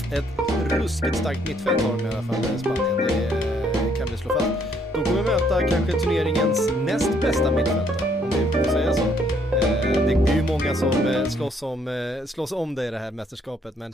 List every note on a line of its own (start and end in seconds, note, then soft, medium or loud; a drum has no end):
0.00 0.15 A#1 medium
0.00 ride soft
0.16 0.35 C2 medium
0.16 kick soft
0.16 ride medium
0.37 0.43 C2 soft
0.37 0.49 A#4 medium
0.48 0.80 D2 medium
0.48 0.81 G4 medium
0.48 kick soft
0.48 snare medium
0.48 hi-hat pedal medium
0.48 ride medium
0.70 0.81 A#3 medium
0.70 0.81 C4 medium
0.70 0.81 D4 medium
0.70 0.81 D#4 medium
0.70 0.81 G4 medium
0.70 ride medium
0.81 1.13 D#2 medium
0.81 kick soft
1.02 1.13 A#3 medium
1.02 1.13 C4 medium
1.02 1.13 D4 medium
1.02 1.14 D#4 medium
1.02 1.14 G4 medium
1.13 1.45 F2 medium
1.13 kick soft
1.13 snare medium
1.13 hi-hat pedal medium
1.13 ride medium
1.34 ride soft
1.46 1.78 G2 medium
1.46 kick soft
1.46 ride medium
1.67 1.78 A#3 medium
1.67 1.79 C4 medium
1.67 1.79 D4 medium
1.67 1.79 D#4 medium
1.67 1.79 G4 medium
1.67 1.80 C5 loud
1.78 2.11 A2 medium
1.78 2.13 A#4 medium
1.78 kick soft
1.78 snare medium
1.78 hi-hat pedal medium
1.78 ride medium
1.99 ride soft
2.11 2.43 A#2 medium
2.11 kick soft
2.11 ride medium
2.32 snare medium
2.43 2.76 C3 medium
2.43 kick soft
2.43 snare medium
2.43 hi-hat pedal medium
2.43 ride medium
2.64 2.77 G4 medium
2.64 ride soft
2.76 3.08 G2 medium
2.76 3.28 C5 medium
2.76 kick soft
2.76 ride medium
2.98 3.09 A#3 medium
2.98 3.09 C4 medium
2.98 3.09 D4 medium
2.98 3.09 D#4 medium
2.98 3.09 G4 medium
3.09 3.41 D#2 medium
3.09 kick soft
3.09 snare medium
3.09 hi-hat pedal medium
3.09 ride medium
3.30 3.62 G4 medium
3.30 ride soft
3.41 3.53 D2 medium
3.41 kick soft
3.41 ride medium
3.53 3.64 C2 medium
3.64 3.74 A#1 medium
3.64 3.75 A#4 medium
3.74 4.06 C2 medium
3.74 4.06 A#4 medium
3.74 kick soft
3.74 snare medium
3.74 hi-hat pedal soft
3.74 ride medium
3.95 ride soft
4.07 4.26 F1 medium
4.07 kick soft
4.07 ride medium
4.28 4.34 F1 soft
4.28 4.41 C5 medium
4.40 4.72 G1 medium
4.40 4.91 D#5 medium
4.40 kick soft
4.40 snare medium
4.40 hi-hat pedal medium
4.40 ride medium
4.61 ride soft
4.72 5.04 G#1 medium
4.72 kick soft
4.72 ride medium
4.94 5.25 A#4 medium
5.05 5.37 A#1 medium
5.05 kick soft
5.05 snare medium
5.05 hi-hat pedal soft
5.05 ride medium
5.26 5.39 C5 medium
5.26 ride soft
5.38 5.70 C2 medium
5.38 5.70 C5 medium
5.38 kick soft
5.38 ride medium
5.59 5.70 G#3 medium
5.59 5.70 C4 medium
5.59 5.70 D#4 medium
5.59 5.70 F4 medium
5.59 5.71 G4 medium
5.70 6.02 D#2 loud
5.70 kick soft
5.70 snare medium
5.70 hi-hat pedal medium
5.70 ride medium
5.91 6.04 A#4 medium
5.91 ride medium
6.03 6.35 F2 medium
6.03 6.25 G#4 medium
6.03 kick soft
6.03 ride medium
6.26 6.37 A#4 medium
6.35 6.67 G#2 medium
6.35 6.57 C5 medium
6.35 kick soft
6.35 snare medium
6.35 hi-hat pedal medium
6.35 ride medium
6.56 6.71 A4 medium
6.56 ride soft
6.68 7.00 C3 medium
6.68 6.90 A#4 medium
6.68 kick soft
6.68 ride medium
6.89 7.02 D4 soft
6.89 ride medium
7.01 7.12 G2 medium
7.01 7.23 G4 medium
7.01 kick soft
7.01 snare medium
7.01 hi-hat pedal medium
7.01 ride medium
7.12 7.23 D#2 medium
7.21 7.33 C2 medium
7.21 7.64 A#3 medium
7.21 7.64 C4 medium
7.21 7.64 D4 medium
7.21 7.65 D#4 medium
7.21 7.65 G4 medium
7.21 7.34 A#4 medium
7.21 ride soft
7.33 7.66 D#2 medium
7.33 7.55 C5 medium
7.33 kick soft
7.33 ride medium
7.57 7.68 D5 medium
7.66 7.98 F2 medium
7.66 kick soft
7.66 snare medium
7.66 hi-hat pedal medium
7.66 ride medium
7.70 7.88 D#5 medium
7.87 8.00 C#5 medium
7.87 ride soft
7.99 8.31 G2 medium
7.99 8.21 D5 medium
7.99 kick soft
7.99 ride medium
8.22 8.33 G4 medium
8.31 8.64 D#2 medium
8.31 8.53 A#4 medium
8.31 kick soft
8.31 snare medium
8.31 hi-hat pedal medium
8.31 ride medium
8.52 8.95 A#3 medium
8.52 8.95 C4 medium
8.52 8.95 D4 medium
8.52 8.96 D#4 medium
8.52 8.96 G4 medium
8.52 8.65 D5 medium
8.52 ride medium
8.64 8.96 D2 medium
8.64 kick soft
8.64 ride medium
8.68 8.87 D#5 loud
8.87 9.00 D5 medium
8.97 9.29 A#1 medium
8.97 9.19 C5 medium
8.97 kick soft
8.97 snare medium
8.97 hi-hat pedal soft
8.97 ride medium
9.17 9.33 A#4 medium
9.17 ride soft
9.29 9.61 B1 medium
9.29 9.51 B4 medium
9.29 kick soft
9.29 ride medium
9.52 9.63 C5 medium
9.62 9.94 C2 medium
9.62 9.84 D5 medium
9.62 kick soft
9.62 snare medium
9.62 hi-hat pedal soft
9.62 ride medium
9.82 10.25 G3 medium
9.82 10.25 B3 medium
9.82 10.26 D4 medium
9.82 10.26 F4 medium
9.82 10.26 G4 medium
9.82 9.95 D#5 medium
9.82 ride soft
9.94 10.26 D2 medium
9.94 10.46 D5 medium
9.94 kick soft
9.94 ride medium
10.15 kick medium
10.27 10.59 D#2 medium
10.27 kick soft
10.27 snare medium
10.27 hi-hat pedal medium
10.27 ride medium
10.47 ride medium
10.59 10.92 F2 medium
10.59 11.10 G#3 medium
10.59 11.10 C4 medium
10.59 11.10 D#4 medium
10.59 11.10 F4 medium
10.59 11.11 G4 medium
10.59 kick soft
10.59 ride medium
10.82 10.93 C4 medium
10.82 10.93 C5 medium
10.92 11.24 G2 medium
10.92 11.15 D4 medium
10.92 11.14 D5 medium
10.92 kick soft
10.92 snare medium
10.92 hi-hat pedal medium
10.92 ride medium
11.13 11.26 D#4 medium
11.13 11.26 D#5 medium
11.13 ride soft
11.25 11.48 A#2 medium
11.25 kick soft
11.25 ride medium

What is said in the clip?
Ett ruskigt starkt mittfält har de i alla fall, eh, Spanien. Det eh, kan vi slå fast. De kommer möta kanske turneringens näst bästa mittfält då, om vi får säga så. Eh, det, är ju många som slåss, om, slåss om det i det här mästerskapet men,